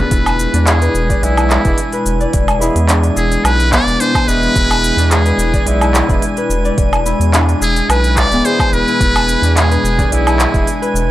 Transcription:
Already playing: B3 D4 E4 G#4 B4 E5
0.00 B4
0.11 E1 B2 G#3 E4 G#5, kick, open hi-hat, shaker
0.26 open hi-hat, low woodblock, shaker
0.39 shaker
0.54 E2 D4, open hi-hat, shaker
0.67 G#4, clap, open hi-hat, shaker
0.82 B4, open hi-hat, shaker
0.94 E1, shaker
1.10 D5, kick, open hi-hat, shaker
1.22 B1 E3 G#3 B3 E4 G#4, open hi-hat, shaker
1.37 E4, open hi-hat, low woodblock, shaker
1.50 clap, shaker
1.64 E1 E3 G#3 B3 D4 E4 G#4, kick, open hi-hat, shaker
1.78 open hi-hat, shaker
1.92 B4, open hi-hat, shaker
2.06 E1, shaker
2.20 D5, shaker
2.33 E1, kick, open hi-hat, shaker
2.48 open hi-hat, low woodblock, shaker
2.59 E3 G#3 B3 E4 G#4, shaker
2.76 E2, open hi-hat, shaker
2.89 D4, clap, open hi-hat, shaker
3.03 open hi-hat, shaker
3.16 E1 G#4 E5, shaker
3.31 open hi-hat, shaker
3.44 B1 B4, open hi-hat, low woodblock, shaker
3.60 open hi-hat, shaker
3.72 B3 D5, kick, clap, shaker
3.87 E1, open hi-hat, shaker
4.00 D4 C5, open hi-hat, shaker
4.15 kick, open hi-hat, low woodblock, shaker
4.26 E1 E3 G#3 B3 E4 G#4 B4, shaker
4.43 shaker
4.56 E1 E4, kick, open hi-hat, shaker
4.71 open hi-hat, low woodblock, shaker
4.84 shaker
4.97 E2 D4, open hi-hat, shaker
5.11 G#4, clap, open hi-hat, shaker
5.26 B4, open hi-hat, shaker
5.38 E1, shaker
5.54 D5, kick, open hi-hat, shaker
5.66 B1 E3 G#3 B3 E4 G#4, open hi-hat, shaker
5.81 E4, open hi-hat, low woodblock, shaker
5.94 clap, shaker
6.08 E1 E3 G#3 B3 D4 E4 G#4, kick, open hi-hat, shaker
6.22 open hi-hat, shaker
6.37 B4, open hi-hat, shaker
6.50 E1, shaker
6.65 D5, shaker
6.78 E1, kick, open hi-hat, shaker
6.93 open hi-hat, low woodblock, shaker
7.06 E4, shaker
7.20 E2, open hi-hat, shaker
7.33 D4, clap, open hi-hat, shaker
7.49 open hi-hat, shaker
7.61 E1 G#4 E5, shaker
7.76 open hi-hat, shaker
7.89 B1 B4, open hi-hat, low woodblock, shaker
8.04 open hi-hat, shaker
8.17 D5, kick, clap, shaker
8.30 D1 E3 G#3 B3 E4, open hi-hat, shaker
8.34 G#4
8.45 G#4 C5, open hi-hat, shaker
8.59 kick, open hi-hat, low woodblock, shaker
8.72 E1 E4 B4, shaker
8.88 E4, shaker
9.00 E1 D4 E4, kick, open hi-hat, shaker
9.16 open hi-hat, low woodblock, shaker
9.29 shaker
9.42 E2 D4, open hi-hat, shaker
9.57 G#4, clap, open hi-hat, shaker
9.71 B4, open hi-hat, shaker
9.84 E1, shaker
9.99 D5, kick, open hi-hat, frame drum, shaker
10.11 B1 E3 G#3 B3 E4 G#4, open hi-hat, shaker
10.26 E4, open hi-hat, low woodblock, shaker
10.39 clap, shaker
10.53 E1 E3 G#3 B3 D4 E4 G#4, kick, open hi-hat, shaker
10.67 open hi-hat, shaker
10.82 B4, open hi-hat, shaker
10.94 E1, shaker

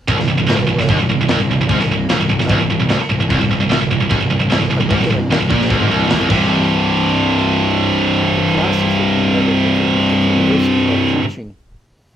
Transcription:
0.08 C1 C2, kick, crash
0.18 C1 C2, snare
0.27 C1 C2
0.38 C1 C2
0.49 D1 D2, snare, crash
0.58 C1 C2
0.67 C1 C2
0.77 C1 C2, snare
0.88 D#1 D#2, kick, crash
0.97 C1 C2
1.08 C1 C2
1.18 C1 C2
1.28 C1 C2, snare, crash
1.39 C1 C2
1.48 C1 C2
1.57 C1 C2
1.68 G#1 G#2, kick, crash
1.79 C1 C2, snare
1.88 C1 C2
2.08 D#1 D#2, snare, crash
2.19 C1 C2
2.29 C1 C2
2.40 C1 C2, snare
2.49 C1 C2, kick, crash
2.59 C1 C2
2.69 C1 C2
2.79 C1 C2
2.88 D1 D2, snare, crash
2.98 muted picked electric bass stroke, muted distorted electric guitar stroke
3.09 C1 C2
3.17 C1 C2
3.29 C1 C2, kick, crash
3.37 C1 C2
3.48 C1 C2
3.58 C1 C2
3.68 D1 D2, snare, crash
3.78 C1 C2
3.88 C1 C2
4.00 C1 C2
4.09 D#1 D#2, kick, crash
4.20 C1 C2
4.30 C1 C2
4.41 C1 C2
4.49 C1 C2, snare, crash
4.59 C1 C2
4.69 C1 C2
4.79 C1 C2
4.89 G#1 G#2, kick, crash
5.00 C1 C2, snare
5.10 C1 C2
5.30 D#1 D#2, snare, crash
5.39 C1 C2
5.49 A#1 A#2, kick
5.61 snare
5.69 D1 D2, kick, crash
5.79 G#1 G#2
5.89 C1 C2
6.07 D#1 D#2, snare, crash
6.19 C1 C2
6.28 C1 C2 G2 C3, kick, crash

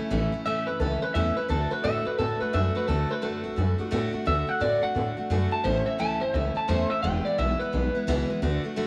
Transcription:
Already playing: E4
0.10 A1 A2 E3 A3 C#4 E4
0.32 C#4 E4, muted upright bass stroke
0.45 C#2 A2 E3 A3 C#4 E4 E5
0.67 G1 A3 C#4 E4 B4
0.80 C#2 E3 A3 C#4 E4 A4
1.02 A3 C#4 E4 B4, muted upright bass stroke
1.14 E2 A2 E3 A3 C#4 E4 E5
1.36 A3 C#4 E4 B4
1.48 D2 D3 A3 D4 F#4 A4
1.70 A3 D4 F#4 B4
1.84 A2 D3 A3 D4 F#4 E5
2.05 A3 D4 F#4 B4, muted upright bass stroke
2.18 A2 D3 A3 D4 F#4 A4
2.40 A3 D4 F#4 B4, muted upright bass stroke
2.53 F#2 D3 A3 D4 F#4 E5
2.75 A3 D4 F#4 B4
2.87 D2 D3 A3 D4 F#4 A4
3.09 A3 D4 F#4 B4, muted upright bass stroke
3.22 F#2 D3 A3 D4 F#4 A4
3.44 B1 A3 D4 F#4
3.56 F#2 D3 A3 D4 F#4
3.78 A3 D4 F#4, muted upright bass stroke
3.91 A2 D3 A3 D4 F#4
4.13 A3 D4 F#4, muted upright bass stroke
4.26 D2 D3 A3 D4 F#4 E5
4.47 A3 D4 F#4 F#5
4.61 A2 D3 A3 D4 F#4 D5
4.82 A3 D4 F#4 F#5, muted upright bass stroke
4.95 A2 D3 A3 D4 F#4
5.17 A3 D4 F#4, muted upright bass stroke
5.30 F#2 D3 A3 D4 F#4
5.51 A3 D4 F#4 A5
5.64 A1 A2 E3 A3 C#4 E4 C5
5.86 A3 C#4 E4 E5, muted upright bass stroke
5.98 C#2 A2 E3 A3 C#4 E4 A5
6.20 G1 A3 C#4 E4 C5
6.34 C#2 E3 A3 C#4 E4 E5
6.55 A3 C#4 E4 A5, muted upright bass stroke
6.68 E2 A2 E3 A3 C#4 E4 C5
6.90 A3 C#4 E4 E5, muted upright bass stroke
7.03 E1 E2 B2 E3 G#3 B3 E4 G5
7.25 E3 G#3 B3 E4 D5, muted upright bass stroke
7.38 B1 E2 B2 E3 G#3 B3 E4 E5
7.59 E3 G#3 B3 E4 B4, muted upright bass stroke
7.72 B1 E3 G#3 B3 E4
7.95 E3 G#3 B3 E4, muted upright bass stroke
8.07 C#2 E2 B2 E3 G#3 B3 E4
8.29 E3 G#3 B3 E4, muted upright bass stroke
8.42 D2 D3 A3 D4 F#4
8.63 A3 D4 F#4
8.76 F#2 D3 A3 D4 F#4

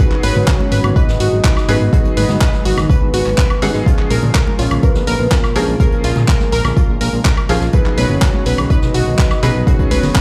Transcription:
Already playing: D#3 F#3 G#3 B3 F#4
0.00 F#3 B3 D#4 G#4 B4
0.12 clap
0.23 G#1 B4 C#5, closed hi-hat, open hi-hat, high conga
0.36 G#2, low conga
0.48 F#4, kick, snare, clap, closed hi-hat
0.60 high conga
0.72 G#1 B4, closed hi-hat, open hi-hat
0.83 G#1, closed hi-hat, low conga, high woodblock
0.96 B4 D#5, kick, closed hi-hat
1.08 G#1, snare
1.20 G#1 F#4, closed hi-hat, open hi-hat
1.32 G#1
1.44 B4, kick, snare, clap, closed hi-hat
1.57 snare, high woodblock
1.68 G#1 F#3 B3 D#4 G#4 B4, closed hi-hat, open hi-hat
1.81 G#1
1.93 F#3 B3 D#4 F#4 G#4 D#5, kick, closed hi-hat
2.05 closed hi-hat
2.17 G#1 B4, closed hi-hat, open hi-hat, high conga
2.29 G#2, snare, low conga
2.41 B4, kick, snare, clap, closed hi-hat
2.53 snare, high conga
2.65 G#1 F#4, closed hi-hat, open hi-hat
2.77 G#1, snare, low conga, high woodblock
2.90 B4, kick, closed hi-hat
3.02 G#1
3.13 G#1 F#4, closed hi-hat, open hi-hat
3.26 G#1, clap, closed hi-hat
3.37 B4, kick, snare, clap, closed hi-hat
3.50 closed hi-hat, high woodblock
3.62 G#1 F#3 B3 D#4 G#4 F#5, closed hi-hat, open hi-hat
3.74 G#2, snare
3.86 A#2 C#3 F3 G#3 C#4 F4 G#4, kick, closed hi-hat
3.99 clap
4.11 A#1 A#4, closed hi-hat, open hi-hat, high conga
4.23 A#2, low conga
4.34 A#4, kick, snare, clap, closed hi-hat
4.47 high conga
4.59 A#1 F4 C#5, closed hi-hat, open hi-hat
4.71 A#1, closed hi-hat, low conga, high woodblock
4.83 A#4 B4, kick, closed hi-hat
4.95 A#1, snare
5.07 A#1 A#4, closed hi-hat, open hi-hat
5.20 A#1
5.31 F4 A#4, kick, snare, clap, closed hi-hat
5.44 snare, high woodblock
5.56 A#1 F3 A#3 C#4 G#4 A#4, closed hi-hat, open hi-hat
5.68 A#1
5.80 F3 A#3 C#4 G#4 A#4, kick, closed hi-hat
5.92 closed hi-hat
6.03 A#1 F4, closed hi-hat, open hi-hat, high conga
6.16 A#2, snare, low conga
6.28 A#4, kick, snare, clap, closed hi-hat
6.40 snare, high conga
6.52 A#1 A#4, closed hi-hat, open hi-hat
6.64 A#1, snare, low conga, high woodblock
6.77 F4, kick, closed hi-hat
6.89 A#1
7.01 A#1 A#4, closed hi-hat, open hi-hat
7.13 A#1, closed hi-hat
7.25 A#4, kick, snare, clap, closed hi-hat
7.37 closed hi-hat, high woodblock
7.49 A#1 F3 A#3 C#4 F4 G#4, closed hi-hat, open hi-hat
7.61 A#1, snare
7.73 D#3 F#3 G#3 B3 D#4 F#4 G#4 B4, kick, closed hi-hat
7.86 clap
7.98 B1 B4 C#5, closed hi-hat, open hi-hat, high conga
8.10 F#1, low conga
8.21 F#4, kick, snare, clap, closed hi-hat
8.34 high conga
8.46 B1 B4, closed hi-hat, open hi-hat
8.58 B1, closed hi-hat, low conga, high woodblock
8.70 B4 D#5, kick, closed hi-hat
8.82 B1, snare
8.94 B1 F#4, closed hi-hat, open hi-hat
9.07 B1
9.19 B4, kick, snare, clap, closed hi-hat
9.30 snare, high woodblock
9.43 B1 F#3 B3 D#4 G#4 B4, closed hi-hat, open hi-hat
9.55 B1
9.67 F#3 B3 D#4 F#4 G#4 C#5, kick, closed hi-hat
9.79 kick, closed hi-hat
9.91 B1 B4, closed hi-hat, open hi-hat, high conga
10.03 F#1, snare, open hi-hat, low conga
10.15 B4, kick, snare, clap, closed hi-hat

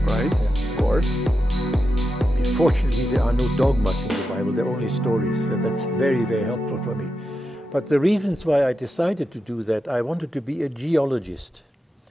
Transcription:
Already playing: D3 F#3 A3 F#4 B4
0.09 open hi-hat, tambourine
0.21 tambourine
0.32 B3 B4, kick, tambourine
0.45 tambourine
0.56 open hi-hat, tambourine
0.67 tambourine
0.79 kick, tambourine
0.92 tambourine
1.03 open hi-hat, tambourine
1.16 tambourine
1.26 kick, tambourine
1.38 tambourine
1.50 open hi-hat, tambourine
1.63 tambourine
1.74 kick, tambourine
1.86 tambourine
1.97 open hi-hat, tambourine
2.09 tambourine
2.21 kick, tambourine
2.33 tambourine
2.45 open hi-hat, tambourine
2.57 tambourine
2.68 kick, tambourine
2.80 tambourine
2.92 open hi-hat, tambourine
3.04 tambourine
3.15 kick, tambourine
3.27 tambourine
3.39 open hi-hat, tambourine
3.51 tambourine
3.63 kick, tambourine
3.75 tambourine
3.86 open hi-hat, tambourine
3.99 tambourine
4.10 C#3 F#3 A3 F#4 A4, snare

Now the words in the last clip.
Right, yeah, of um, course. Fortunately, there are no dogmas in the Bible, they're only stories. So that's very, very helpful for me. But the reasons why I decided to do that, I wanted to be a geologist.